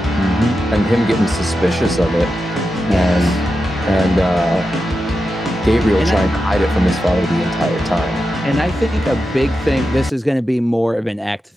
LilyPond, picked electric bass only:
\new Staff \with { instrumentName = "Picked electric bass" } { \clef bass \time 4/4 \key a \mixolydian \tempo 4 = 166 d,,8 d,,8 fis,,8 d,,8 fis,,8 a,,8 fis,,8 e,,8 | e,,4 b,,8 g,,8 a,,8 a,,8 a,,8 a,,8 | d,,8 d,,8 d,,8 d,,8 d,,8 d,,8 d,,8 a,,8 | a,,8 a,,8 a,,8 a,,8 a,,8 a,,8 a,,8 cis,8 |
d,,8 d,,8 d,,8 d,,8 d,,8 d,,8 gis,,8 a,,8 | a,,8 a,,8 a,,8 a,,8 a,,8 a,,8 a,,8 cis,8 | \key c \lydian d,,8 d,,8 d,,8 a,,8 d,,8 d,,8 d,,4 | }